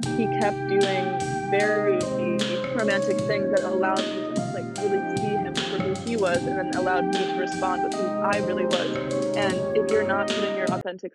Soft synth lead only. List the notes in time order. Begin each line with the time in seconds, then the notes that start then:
0.06 G5
1.63 D#5
2.03 C5
2.82 C#5
3.83 D#5
4.38 F5
4.78 G5
6.36 G5
7.93 D#5
8.32 C5
9.11 C#5
10.13 D#5
10.69 F5